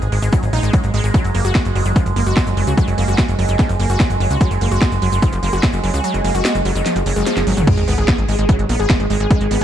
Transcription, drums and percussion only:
0.02 closed hi-hat, shaker
0.12 open hi-hat
0.22 closed hi-hat, shaker
0.33 kick, closed hi-hat, shaker
0.43 closed hi-hat, shaker
0.53 open hi-hat
0.63 closed hi-hat, shaker
0.73 kick, closed hi-hat, shaker
0.83 closed hi-hat, shaker
0.94 open hi-hat
1.04 closed hi-hat, shaker
1.14 kick, closed hi-hat, shaker
1.24 closed hi-hat, shaker
1.35 open hi-hat
1.44 closed hi-hat, shaker
1.55 kick, snare, closed hi-hat, shaker
1.65 closed hi-hat, shaker
1.75 open hi-hat
1.85 closed hi-hat, shaker
1.96 kick, closed hi-hat, shaker
2.06 closed hi-hat, shaker
2.16 open hi-hat
2.26 closed hi-hat, shaker
2.37 kick, snare, closed hi-hat, shaker
2.47 closed hi-hat, shaker
2.57 open hi-hat
2.67 closed hi-hat, shaker
2.77 kick, closed hi-hat, shaker
2.88 closed hi-hat, shaker
2.98 open hi-hat
3.08 closed hi-hat, shaker
3.18 kick, snare, closed hi-hat, shaker
3.29 closed hi-hat, shaker
3.39 open hi-hat
3.48 closed hi-hat, shaker
3.59 kick, snare, closed hi-hat, shaker
3.69 closed hi-hat, shaker
3.80 open hi-hat
3.89 closed hi-hat, shaker
4.00 kick, snare, closed hi-hat, shaker
4.10 closed hi-hat, shaker
4.20 open hi-hat
4.30 closed hi-hat, shaker
4.41 kick, closed hi-hat, shaker
4.51 closed hi-hat, shaker
4.61 open hi-hat
4.71 closed hi-hat, shaker
4.81 kick, snare, closed hi-hat, shaker
4.92 closed hi-hat, shaker
5.02 open hi-hat
5.12 closed hi-hat, shaker
5.22 kick, closed hi-hat, shaker
5.32 closed hi-hat, shaker
5.43 open hi-hat
5.52 closed hi-hat, shaker
5.63 kick, snare, closed hi-hat, shaker
5.73 closed hi-hat, shaker
5.84 open hi-hat
5.94 closed hi-hat, shaker
6.04 closed hi-hat, shaker
6.14 closed hi-hat, shaker
6.24 open hi-hat
6.35 closed hi-hat, shaker
6.45 snare, closed hi-hat, shaker
6.55 closed hi-hat, shaker
6.65 open hi-hat
6.75 closed hi-hat, shaker
6.86 snare, closed hi-hat, shaker
6.96 closed hi-hat, shaker
7.06 open hi-hat
7.16 closed hi-hat, shaker
7.26 snare, closed hi-hat, shaker
7.36 snare, closed hi-hat, shaker
7.47 open hi-hat
7.57 closed hi-hat, mid tom, shaker
7.67 kick, closed hi-hat, crash
7.78 closed hi-hat
7.88 open hi-hat
7.98 closed hi-hat
8.08 kick, snare, closed hi-hat
8.18 closed hi-hat
8.29 open hi-hat
8.39 closed hi-hat
8.49 kick, closed hi-hat
8.59 closed hi-hat
8.69 open hi-hat
8.80 closed hi-hat
8.90 kick, snare, closed hi-hat
9.00 closed hi-hat
9.10 open hi-hat
9.20 closed hi-hat
9.31 kick, closed hi-hat
9.41 closed hi-hat
9.51 open hi-hat

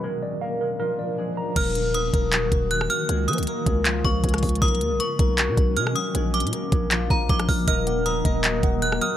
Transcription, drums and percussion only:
1.56 kick, closed hi-hat, crash
1.75 closed hi-hat
1.94 closed hi-hat
2.14 kick, closed hi-hat
2.32 clap, closed hi-hat
2.52 kick, closed hi-hat
2.71 closed hi-hat
2.81 cross-stick
2.90 closed hi-hat
3.09 closed hi-hat
3.28 closed hi-hat
3.33 closed hi-hat
3.38 closed hi-hat
3.43 closed hi-hat
3.47 closed hi-hat
3.66 kick, closed hi-hat
3.85 clap, closed hi-hat
4.05 kick
4.24 kick, closed hi-hat
4.29 closed hi-hat
4.34 cross-stick, closed hi-hat
4.38 closed hi-hat
4.43 kick, closed hi-hat, open hi-hat
4.49 closed hi-hat
4.55 closed hi-hat
4.62 kick, closed hi-hat
4.68 closed hi-hat
4.75 closed hi-hat
4.81 closed hi-hat
5.00 closed hi-hat
5.19 kick, closed hi-hat
5.38 clap, closed hi-hat
5.57 kick, closed hi-hat
5.77 closed hi-hat
5.87 cross-stick
5.96 closed hi-hat
6.15 closed hi-hat
6.34 closed hi-hat
6.40 closed hi-hat
6.47 closed hi-hat
6.53 closed hi-hat
6.72 kick, closed hi-hat
6.91 clap, closed hi-hat
7.10 kick
7.29 kick, closed hi-hat
7.39 cross-stick, closed hi-hat
7.49 kick, open hi-hat
7.68 kick, closed hi-hat
7.87 closed hi-hat
8.06 closed hi-hat
8.25 kick, closed hi-hat
8.44 clap, closed hi-hat
8.63 kick, closed hi-hat
8.82 closed hi-hat
8.92 cross-stick
9.01 closed hi-hat

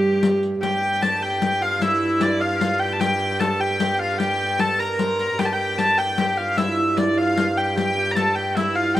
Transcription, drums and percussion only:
0.23 riq
0.43 riq
0.63 riq
1.03 riq
1.42 riq
1.82 riq
2.21 riq
2.61 riq
3.01 riq
3.41 riq
3.80 riq
4.20 riq
4.59 riq
4.99 riq
5.19 riq
5.39 riq
5.78 riq
6.18 riq
6.58 riq
6.98 riq
7.37 riq
7.77 riq
8.16 riq
8.57 riq

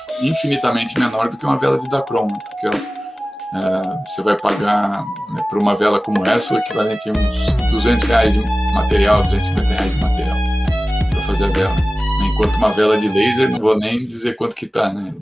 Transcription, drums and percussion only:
0.09 closed hi-hat, crash
0.31 closed hi-hat
0.53 closed hi-hat
0.75 closed hi-hat
0.86 closed hi-hat
0.97 snare, clap, closed hi-hat
1.19 closed hi-hat
1.41 closed hi-hat
1.63 closed hi-hat
1.85 closed hi-hat
2.07 closed hi-hat
2.29 closed hi-hat
2.35 closed hi-hat
2.40 closed hi-hat
2.46 closed hi-hat
2.51 closed hi-hat
2.73 snare, clap, closed hi-hat
2.96 closed hi-hat
3.18 closed hi-hat
3.40 open hi-hat
3.62 closed hi-hat
3.84 closed hi-hat
4.06 closed hi-hat
4.28 closed hi-hat
4.39 closed hi-hat
4.50 snare, clap, closed hi-hat
4.72 closed hi-hat
4.94 closed hi-hat
5.16 closed hi-hat
5.38 closed hi-hat
5.60 closed hi-hat
5.82 closed hi-hat
6.04 closed hi-hat
6.16 cross-stick
6.26 snare, clap, closed hi-hat
6.49 closed hi-hat
6.71 cross-stick, closed hi-hat
6.93 closed hi-hat
7.15 kick, closed hi-hat
7.37 closed hi-hat
7.48 kick
7.59 kick, closed hi-hat
7.81 closed hi-hat
7.92 closed hi-hat
8.03 snare, clap, closed hi-hat
8.25 kick, closed hi-hat
8.47 closed hi-hat
8.69 closed hi-hat
8.91 kick, closed hi-hat
9.13 kick, closed hi-hat
9.24 kick
9.35 closed hi-hat
9.41 closed hi-hat
9.46 closed hi-hat
9.52 closed hi-hat
9.57 kick, closed hi-hat
9.79 snare, clap, closed hi-hat
10.01 kick, closed hi-hat
10.24 closed hi-hat
10.46 open hi-hat
10.68 kick, closed hi-hat
10.90 closed hi-hat
11.01 kick
11.12 kick, closed hi-hat
11.34 closed hi-hat
11.45 closed hi-hat
11.56 snare, clap, closed hi-hat
11.78 kick, closed hi-hat
12.00 closed hi-hat
12.22 closed hi-hat
12.44 kick, snare

